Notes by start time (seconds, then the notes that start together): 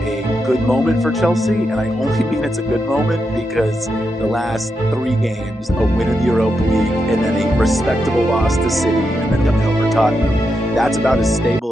Already playing: D4 C5 E5
0.25 A1 A2 C4 A4
0.55 A1 A2 A#3 E4
0.85 A1 A2 C4
1.15 A1 A2 A3 A4
1.45 A1 A2 E4
1.76 A1 A2 C4
2.06 A1 A2 E4 A4 C5 E5
2.36 A1 A2 E4
2.67 A1 A2 C4
2.96 A1 A2 A4
3.27 A1 A2 E4
3.57 A1 A2 C4
3.87 A1 A2 A4
4.18 A1 A2 E4
4.48 A1 A2 C4
4.78 A1 A2 A4
5.08 A1 A2 E4
5.39 A1 A2 C4
5.68 F1 F2 F3 A3 C4 F4 A4 C5 A5, taiko
5.97 A4 F5
6.29 F4 C5 A5
6.59 A3 C4 A4 F5, taiko
6.89 F4 C5 A5
7.19 A#3 D4 A4 F5
7.50 A3 C4 F4 C5 A5, taiko
7.80 E3 G4 A4 F5
8.10 D4 F4 C5 A5
8.41 A4 F5, taiko
8.71 F3 C4 E4 C5 A5
9.00 A#3 D4 A4 F5
9.31 A1 E3 A3 C#4 E4 A4 C#5 E5 A5, taiko
9.61 E4 A4 E5
9.65 C#4
9.90 A#3 D4 E4 C#5 A5
10.22 A3 C#4 A4 E5, taiko
10.51 E4 C#5
10.55 A5
10.80 A3 C#4 A4 E5
10.84 E5
11.10 E3 A3 E4 C#5, taiko
11.15 A5
11.41 A4 E5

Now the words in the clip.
a good moment for Chelsea. And I only mean it's a good moment because the last three games, a win in the Europa League, and then a respectable loss to City, and then a yep. win over Tottenham. That's about as stable